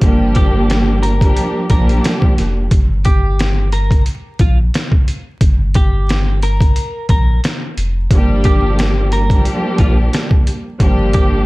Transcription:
0.01 1.33 G1 loud
0.01 1.11 F3 loud
0.01 1.11 G3 medium
0.01 1.11 A#3 loud
0.01 1.12 D4 medium
0.01 1.12 G4 loud
0.01 kick loud
0.01 closed hi-hat medium
0.35 0.99 G4 medium
0.35 kick loud
0.35 closed hi-hat medium
0.70 snare loud
0.70 closed hi-hat medium
1.02 1.66 A#4 medium
1.02 closed hi-hat medium
1.20 1.66 F3 medium
1.20 1.66 G3 medium
1.20 1.67 A#3 medium
1.20 1.67 D4 medium
1.20 1.67 G4 loud
1.20 kick medium
1.20 closed hi-hat medium
1.36 closed hi-hat medium
1.68 2.00 A#1 medium
1.68 2.63 F3 loud
1.68 2.63 G3 medium
1.68 2.64 A#3 medium
1.68 2.64 D4 medium
1.68 2.64 G4 loud
1.68 2.01 A#4 medium
1.68 kick loud
1.68 closed hi-hat medium
1.89 closed hi-hat medium
2.04 snare loud
2.04 closed hi-hat medium
2.22 kick medium
2.38 2.68 F1 medium
2.38 snare soft
2.38 closed hi-hat medium
2.71 4.02 G1 loud
2.71 kick loud
2.71 closed hi-hat medium
3.05 3.69 G4 medium
3.05 kick loud
3.05 closed hi-hat medium
3.39 snare loud
3.39 closed hi-hat medium
3.72 4.03 A#4 medium
3.72 closed hi-hat medium
3.91 kick medium
3.91 closed hi-hat medium
4.06 closed hi-hat medium
4.39 4.70 A#1 medium
4.39 4.57 F4 medium
4.39 kick loud
4.39 closed hi-hat medium
4.74 snare loud
4.74 closed hi-hat medium
4.92 kick medium
5.08 closed hi-hat medium
5.41 6.72 G1 loud
5.41 kick loud
5.41 closed hi-hat medium
5.74 6.39 G4 medium
5.74 kick loud
5.74 closed hi-hat medium
6.09 snare loud
6.09 closed hi-hat medium
6.42 7.06 A#4 medium
6.42 closed hi-hat medium
6.60 kick medium
6.60 closed hi-hat medium
6.76 closed hi-hat medium
7.09 7.39 A#1 medium
7.09 7.40 A#4 medium
7.09 kick loud
7.09 closed hi-hat medium
7.44 snare loud
7.44 closed hi-hat medium
7.77 8.07 F1 medium
7.77 closed hi-hat medium
8.11 9.42 G1 loud
8.11 9.20 F3 medium
8.11 9.21 G3 loud
8.11 9.21 A#3 medium
8.11 9.21 D4 medium
8.11 9.22 G4 loud
8.11 kick loud
8.11 closed hi-hat medium
8.44 9.08 G4 medium
8.44 kick loud
8.44 closed hi-hat medium
8.79 snare loud
8.79 closed hi-hat medium
9.12 9.43 A#4 medium
9.12 closed hi-hat medium
9.30 10.53 F3 loud
9.30 10.53 G3 medium
9.30 10.54 A#3 loud
9.30 10.54 D4 loud
9.30 10.54 G4 loud
9.30 kick medium
9.30 closed hi-hat medium
9.45 closed hi-hat medium
9.78 10.09 A#1 medium
9.78 9.97 F4 medium
9.78 kick loud
9.78 closed hi-hat medium
10.13 snare loud
10.13 closed hi-hat medium
10.31 kick medium
10.47 closed hi-hat medium
10.79 11.46 G1 loud
10.79 11.46 F3 loud
10.79 11.46 G3 medium
10.79 11.46 A#3 loud
10.79 11.46 D4 medium
10.79 11.46 G4 loud
10.79 kick loud
10.79 closed hi-hat medium
11.13 11.46 G4 medium
11.13 kick loud
11.13 closed hi-hat medium

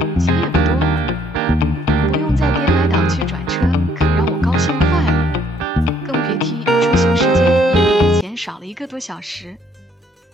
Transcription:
0.00 0.25 D#3 medium
0.00 0.11 G#3 medium
0.00 0.12 D#4 medium
0.00 0.12 G4 medium
0.16 0.39 F2 medium
0.28 0.41 C3 medium
0.28 0.45 G#3 medium
0.28 0.45 C4 medium
0.28 0.45 G#4 medium
0.43 0.54 D3 medium
0.54 1.08 D#2 medium
0.54 0.72 D#3 medium
0.54 0.78 F3 medium
0.54 0.91 G3 medium
0.54 0.72 A#3 medium
0.54 0.72 D4 medium
0.54 0.92 D4 medium
0.54 0.92 F4 medium
0.54 0.72 G4 medium
0.81 0.96 D#3 medium
0.81 1.05 D#3 medium
0.81 0.96 A#3 medium
0.81 0.95 D4 medium
0.81 0.94 G4 medium
0.96 1.11 A#3 soft
0.96 1.11 D4 soft
0.96 1.11 G4 medium
1.08 1.30 A#1 medium
1.08 1.32 F3 medium
1.35 1.52 D#3 medium
1.35 1.52 A#3 medium
1.35 1.52 D4 medium
1.35 1.52 G4 medium
1.35 muted fingered electric bass stroke soft
1.49 1.72 D#2 medium
1.62 1.85 D3 medium
1.76 1.80 D4 medium
1.76 1.81 F4 medium
1.88 2.10 D2 medium
1.88 2.11 D#3 medium
1.88 2.05 D#3 medium
1.88 2.05 A#3 medium
1.88 1.93 D4 medium
1.88 2.06 D4 medium
1.88 1.94 F4 loud
1.88 2.06 G4 medium
2.02 2.25 G3 medium
2.02 2.25 D4 medium
2.02 2.25 G4 medium
2.14 2.38 D#3 medium
2.29 2.52 C2 medium
2.41 2.56 D#3 medium
2.41 2.56 A#3 medium
2.41 2.55 D4 medium
2.41 2.54 G4 medium
2.56 2.66 D3 medium
2.56 2.67 A#3 soft
2.56 2.67 D4 medium
2.56 2.68 G4 medium
2.67 3.21 F2 medium
2.67 2.85 D#3 medium
2.67 2.91 F3 medium
2.67 3.05 G#3 medium
2.67 2.85 G#3 medium
2.67 2.85 C4 medium
2.67 3.05 D#4 medium
2.67 3.06 G4 medium
2.67 2.85 G#4 medium
2.94 3.11 D#3 medium
2.94 3.18 D#3 medium
2.94 3.12 G#3 medium
2.94 3.12 C4 medium
2.94 3.12 G#4 medium
3.21 3.44 C2 medium
3.21 3.45 F3 medium
3.47 3.65 D#3 medium
3.47 3.65 G#3 medium
3.47 3.65 C4 medium
3.47 muted fingered electric bass stroke soft
3.47 muted clean electric guitar stroke medium
3.62 3.85 F2 loud
3.74 3.98 D3 medium
3.88 3.93 D#4 medium
3.88 3.93 G4 medium
4.00 4.23 D#2 medium
4.00 4.18 D#3 medium
4.00 4.25 D#3 medium
4.00 4.18 G#3 medium
4.00 4.19 C4 medium
4.00 4.06 D#4 medium
4.00 4.06 G4 medium
4.00 4.19 G#4 medium
4.16 4.38 G#3 medium
4.16 4.39 D#4 medium
4.16 4.39 G4 medium
4.28 4.51 D#3 medium
4.42 4.65 F2 medium
4.54 4.67 C3 medium
4.54 4.69 D#3 medium
4.54 4.69 G#3 medium
4.54 4.68 C4 medium
4.54 4.68 G#4 medium
4.69 4.80 D3 medium
4.69 4.81 C4 soft
4.69 4.81 G#4 medium
4.69 muted clean electric guitar stroke soft
4.80 5.35 D#2 loud
4.80 5.05 F3 medium
4.80 5.18 G3 medium
4.80 4.98 A#3 medium
4.80 4.98 D4 medium
4.80 5.18 D4 medium
4.80 5.19 F4 medium
4.80 4.98 G4 medium
5.07 5.31 D#3 medium
5.07 5.22 A#3 medium
5.07 5.22 D4 medium
5.07 5.21 G4 medium
5.22 5.38 D4 soft
5.22 5.37 G4 soft
5.35 5.57 A#1 medium
5.35 5.58 F3 medium
5.60 5.78 D4 medium
5.60 5.78 G4 medium
5.60 muted clean electric guitar stroke medium
5.60 muted fingered electric bass stroke soft
5.76 5.86 D#2 medium
5.88 6.11 D3 medium
6.01 6.06 D4 medium
6.01 6.07 F4 medium
6.13 6.38 D#3 medium
6.13 6.31 A#3 medium
6.13 6.18 D4 medium
6.13 6.31 D4 medium
6.13 6.19 G4 medium
6.13 6.31 G4 medium
6.28 6.51 G3 medium
6.28 6.51 D4 medium
6.28 6.51 F4 medium
6.41 6.64 D#3 medium
6.66 6.80 C3 medium
6.66 6.82 A#3 medium
6.66 7.22 A#3 medium
6.66 6.80 D4 medium
6.66 6.79 G4 medium
6.66 7.23 A#4 medium
6.81 6.93 D3 medium
6.81 6.93 D4 soft
6.81 6.93 G4 medium
6.93 7.16 F2 loud
6.93 7.17 F3 medium
6.93 7.11 C4 medium
6.93 7.11 D#4 medium
6.93 7.11 G#4 loud
7.19 7.44 D#3 medium
7.19 7.39 G#3 medium
7.19 7.35 C4 medium
7.19 7.74 C4 loud
7.19 7.39 D#4 medium
7.19 7.34 D#4 medium
7.19 7.40 G4 loud
7.19 7.33 G#4 medium
7.19 7.74 C5 loud
7.19 muted fingered electric bass stroke soft
7.34 7.58 F2 medium
7.34 7.50 D#4 soft
7.34 7.49 G#4 soft
7.47 7.70 F3 medium
7.73 7.86 F2 medium
7.73 7.93 G#3 medium
7.73 8.21 G#3 medium
7.73 7.90 C4 medium
7.73 7.91 D#4 medium
7.73 7.93 D#4 medium
7.73 7.93 G4 medium
7.73 7.91 G#4 medium
7.73 8.21 G#4 loud
7.88 muted fingered electric bass stroke soft
8.00 8.21 F2 medium
8.00 8.21 D3 medium

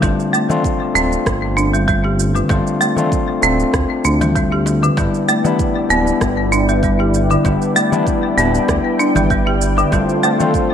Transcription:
0.01 0.14 G1 loud
0.01 0.18 G3 medium
0.01 0.46 A3 medium
0.01 0.46 C4 medium
0.01 0.46 D4 medium
0.01 0.47 F4 medium
0.01 kick loud
0.01 darbuka tek medium
0.01 shaker soft
0.20 shaker soft
0.33 0.49 A3 medium
0.33 shaker medium
0.49 0.92 A3 medium
0.49 0.92 C4 medium
0.49 0.92 D4 medium
0.49 0.93 F4 medium
0.49 darbuka dum medium
0.49 shaker soft
0.64 kick loud
0.64 shaker soft
0.94 1.17 D1 medium
0.94 2.46 A3 medium
0.94 2.46 C4 medium
0.94 1.56 C4 loud
0.94 2.47 D4 medium
0.94 shaker medium
0.98 2.48 F4 medium
1.11 darbuka ka soft
1.11 shaker soft
1.26 2.43 G1 loud
1.26 kick medium
1.26 cross-stick medium
1.26 shaker soft
1.57 1.73 D4 medium
1.57 shaker medium
1.73 1.87 G3 medium
1.73 shaker soft
1.88 1.98 G3 medium
1.88 kick loud
1.88 shaker soft
2.04 2.13 G4 medium
2.20 shaker medium
2.35 2.49 D3 medium
2.35 darbuka ka soft
2.35 shaker soft
2.49 2.61 G1 loud
2.49 2.66 G3 medium
2.49 2.93 A3 medium
2.49 2.94 C4 medium
2.49 2.94 D4 medium
2.49 2.94 F4 medium
2.49 kick loud
2.49 darbuka tek medium
2.49 shaker soft
2.67 shaker soft
2.81 2.97 A3 loud
2.81 shaker medium
2.96 3.39 A3 medium
2.96 3.39 C4 medium
2.96 3.40 D4 medium
2.96 3.40 F4 medium
2.96 darbuka dum medium
2.96 shaker soft
3.12 kick loud
3.12 shaker soft
3.41 3.64 D1 loud
3.41 4.93 A3 medium
3.41 4.94 C4 medium
3.41 4.03 C4 loud
3.41 4.94 D4 medium
3.41 4.95 F4 medium
3.41 shaker medium
3.60 shaker soft
3.74 3.85 D2 medium
3.74 kick medium
3.74 cross-stick medium
3.74 shaker soft
4.05 4.90 D2 medium
4.05 4.20 D4 medium
4.05 shaker medium
4.21 4.34 G3 medium
4.21 darbuka ka medium
4.21 darbuka dum medium
4.21 shaker soft
4.36 4.45 G3 medium
4.36 kick loud
4.36 shaker soft
4.52 4.61 G4 medium
4.66 darbuka tek medium
4.66 shaker medium
4.83 4.96 D3 medium
4.83 darbuka ka soft
4.83 shaker soft
4.97 5.09 G1 medium
4.97 5.41 G3 medium
4.97 5.13 G3 medium
4.97 5.41 B3 medium
4.97 5.41 D4 medium
4.97 9.89 E4 medium
4.97 5.42 E4 medium
4.97 9.89 B4 medium
4.97 9.88 D5 medium
4.97 10.73 G5 medium
4.97 kick loud
4.97 darbuka tek medium
4.97 shaker soft
5.14 shaker soft
5.29 5.44 A3 loud
5.29 shaker medium
5.44 5.87 G3 medium
5.44 5.87 B3 medium
5.44 5.87 D4 medium
5.44 5.88 E4 medium
5.44 darbuka dum medium
5.44 shaker soft
5.59 kick loud
5.59 shaker soft
5.89 6.12 D1 medium
5.89 7.41 G3 medium
5.89 7.41 B3 medium
5.89 6.51 B3 loud
5.89 7.42 D4 medium
5.89 7.43 E4 medium
5.89 shaker medium
6.06 darbuka ka soft
6.06 shaker soft
6.21 7.37 G1 loud
6.21 kick medium
6.21 cross-stick medium
6.21 shaker soft
6.52 6.68 D4 medium
6.52 shaker medium
6.69 6.82 G3 medium
6.69 shaker soft
6.83 6.93 G3 medium
6.83 kick loud
6.83 shaker soft
7.00 7.08 G4 medium
7.14 shaker medium
7.30 7.44 D3 medium
7.30 darbuka ka soft
7.30 shaker soft
7.44 7.56 G1 loud
7.44 7.88 G3 medium
7.44 7.61 G3 medium
7.44 7.88 B3 medium
7.44 7.89 D4 medium
7.44 7.89 E4 medium
7.44 kick loud
7.44 darbuka tek medium
7.44 shaker soft
7.62 shaker soft
7.76 7.92 A3 loud
7.76 shaker medium
7.91 8.34 G3 medium
7.91 8.34 B3 medium
7.91 8.34 D4 medium
7.91 8.35 E4 medium
7.91 darbuka dum medium
7.91 shaker soft
8.07 kick loud
8.07 shaker soft
8.35 8.59 D1 loud
8.35 9.88 G3 medium
8.35 9.88 B3 medium
8.35 8.98 B3 loud
8.35 9.89 D4 medium
8.35 shaker medium
8.40 9.90 E4 medium
8.55 shaker soft
8.68 8.80 D2 loud
8.68 kick medium
8.68 cross-stick medium
8.68 shaker soft
8.99 9.15 D4 medium
8.99 shaker medium
9.15 9.85 G1 medium
9.15 9.29 G3 medium
9.15 darbuka ka medium
9.15 darbuka dum medium
9.15 shaker soft
9.30 9.40 G3 medium
9.30 kick medium
9.30 shaker soft
9.47 9.55 G4 medium
9.62 shaker medium
9.77 9.91 D3 medium
9.77 darbuka ka soft
9.77 shaker soft
9.91 10.03 G1 medium
9.91 10.08 G3 medium
9.91 10.35 A3 medium
9.91 10.36 C4 medium
9.91 10.36 D4 medium
9.91 10.73 F4 medium
9.91 10.36 F4 medium
9.91 10.73 A4 medium
9.91 10.73 C5 medium
9.91 kick medium
9.91 darbuka tek medium
9.91 shaker soft
10.09 shaker soft
10.23 10.39 A3 loud
10.23 shaker medium
10.39 10.73 A3 medium
10.39 10.73 C4 medium
10.39 10.73 D4 medium
10.39 10.73 F4 medium
10.39 darbuka dum medium
10.39 shaker soft
10.54 kick loud
10.54 shaker soft

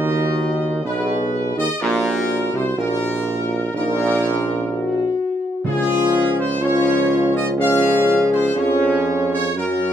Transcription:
0.00 0.80 D#2 loud
0.00 0.81 D#3 loud
0.00 0.81 F#4 medium
0.00 0.80 D#5 loud
0.84 1.53 B1 loud
0.84 1.57 B2 loud
0.84 1.78 G#4 medium
0.84 1.53 B4 loud
1.57 1.68 D#2 loud
1.57 1.68 D#3 medium
1.57 1.79 D#5 loud
1.80 2.50 A#1 loud
1.80 2.50 A#2 loud
1.80 3.71 F#4 loud
1.80 2.53 A#4 loud
2.53 2.76 C2 medium
2.53 2.65 C3 medium
2.53 2.78 C5 loud
2.78 3.70 A#1 loud
2.78 3.70 A#2 medium
2.78 3.70 A#4 loud
3.74 5.13 A#1 loud
3.74 5.15 A#2 loud
3.74 4.19 D#4 medium
3.74 5.13 A#4 loud
4.22 4.69 C#4 medium
4.70 5.61 F#4 loud
5.64 8.52 C#2 loud
5.64 7.05 C#3 loud
5.64 6.57 F3 loud
5.64 6.57 C#4 loud
5.64 6.45 F4 loud
5.64 6.33 G#4 loud
6.38 6.62 C5 loud
6.61 7.54 F3 loud
6.61 7.54 C#4 loud
6.61 7.55 F4 loud
6.61 7.35 C#5 loud
7.35 7.46 D#5 loud
7.58 8.52 F3 medium
7.58 8.52 C#4 loud
7.58 9.52 G#4 loud
7.58 8.28 F5 loud
8.32 8.56 C5 loud
8.56 9.57 F2 medium
8.56 9.52 F3 loud
8.56 9.52 C#4 loud
8.56 9.30 C#5 loud
9.31 9.55 C#5 loud
9.55 9.93 F#2 loud
9.55 9.93 F#3 loud
9.55 9.93 C#4 loud
9.55 9.93 F#4 loud
9.55 9.93 A#4 loud

